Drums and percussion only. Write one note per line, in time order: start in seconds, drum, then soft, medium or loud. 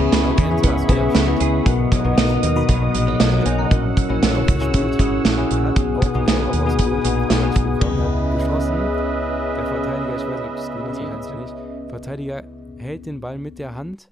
0.12 snare loud
0.12 closed hi-hat medium
0.38 kick medium
0.38 closed hi-hat medium
0.63 kick medium
0.63 closed hi-hat medium
0.89 kick medium
0.89 closed hi-hat medium
1.15 snare medium
1.15 closed hi-hat medium
1.40 closed hi-hat medium
1.66 kick loud
1.66 closed hi-hat medium
1.92 kick medium
1.92 closed hi-hat medium
2.18 snare loud
2.18 closed hi-hat medium
2.43 closed hi-hat medium
2.69 kick medium
2.69 closed hi-hat medium
2.95 closed hi-hat medium
3.20 snare medium
3.20 closed hi-hat medium
3.46 closed hi-hat medium
3.71 kick loud
3.71 closed hi-hat medium
3.97 kick medium
3.97 closed hi-hat medium
4.23 snare loud
4.23 closed hi-hat medium
4.48 kick medium
4.48 closed hi-hat medium
4.74 kick medium
4.74 closed hi-hat medium
4.99 kick medium
4.99 closed hi-hat medium
5.25 snare medium
5.25 closed hi-hat medium
5.51 closed hi-hat medium
5.76 kick loud
5.76 closed hi-hat medium
6.02 kick medium
6.02 closed hi-hat medium
6.28 snare loud
6.28 closed hi-hat medium
6.53 closed hi-hat medium
6.79 kick medium
6.79 closed hi-hat medium
7.05 closed hi-hat medium
7.30 snare medium
7.30 closed hi-hat medium
7.56 kick medium
7.56 closed hi-hat medium
7.81 kick medium
7.81 floor tom medium
7.81 ride bell medium